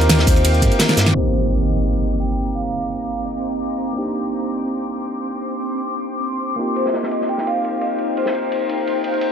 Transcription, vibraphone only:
Already playing: C5
1.15 C5
2.20 G5
2.55 F5
3.25 D#5
6.77 C5
6.94 D#5
7.29 G5
7.47 F5
7.82 D#5
8.17 C5

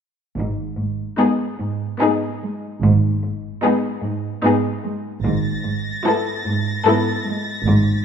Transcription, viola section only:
1.19 B3 D#4
2.00 B3 D#4
3.63 B3 D#4
4.43 B3 D#4
6.05 B3 E4
6.87 B3 E4

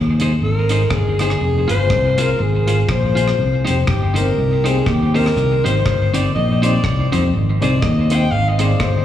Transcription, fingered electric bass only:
Already playing: D#2
0.42 G#1
0.91 G1
1.41 F1
1.70 G1
1.90 C2
2.40 G#1
2.89 A#1
3.39 C2
3.68 F1
3.88 G1
4.38 C2
4.87 D#2
5.36 C2
5.65 G#1
5.86 G1
6.36 A#1
6.84 C2
7.13 F2
7.33 G#1
7.61 C2
7.83 D#2
8.31 G#1
8.81 G1

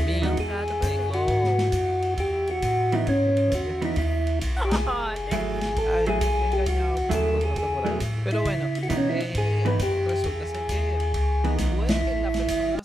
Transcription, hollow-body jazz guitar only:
0.22 E3 B3 D#4
2.92 E3 B3 D#4
3.82 E3 B3 D#4
5.32 F#3 A3 E4 G#4
6.07 F#3 A3 E4 G#4
7.09 F#3 A3 E4 G#4
7.85 F#3 A3 E4 G#4
8.90 E3 B3 D#4
9.65 E3 B3 D#4
11.44 E3 B3 D#4

